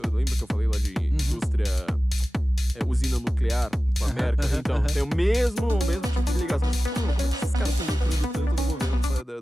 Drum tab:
HH |x-oxx-oxx-oxx-ox|x-oxx-oxx-oxx-ox|x-oxx-oxx-oxx-ox|xxoxxxoxx-oxx-ox|
SH |----------------|----------------|----------------|x-x-x-x-x-x-x-x-|
SD |----------------|----------------|----------------|----o----o-ooo-o|
BD |o---o---o---o---|o---o---o---o---|o---o---o---o---|o---o---o---o---|

HH |x-oxx-oxx-oxx-ox|
SH |x---x-x-x-x-x-x-|
SD |-o-oooo-----o---|
BD |o---o---o---o---|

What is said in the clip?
Eu lembro que eu falei lá de Uhum. indústria. é, usina nuclear com a América. Então, tem o mesmo, o mesmo tipo de ligação. Você, tipo, "Meu, como é que esses caras estão lucrando tanto no governo dessa, da-